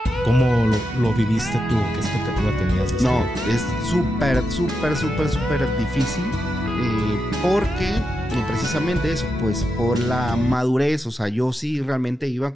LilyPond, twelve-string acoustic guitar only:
\new Staff \with { instrumentName = "Twelve-string acoustic guitar" } { \time 4/4 \key e \mixolydian \tempo 4 = 91 b8 e'8 fis'8 e'4 e'4 d'8 | b8 e'8 fis'8 e'4 e'4 d'8 | b8 e'8 fis'8 e'4 e'4 d'8 | cis'8 e'8 fis'8 e'4 e'4 d'8 | }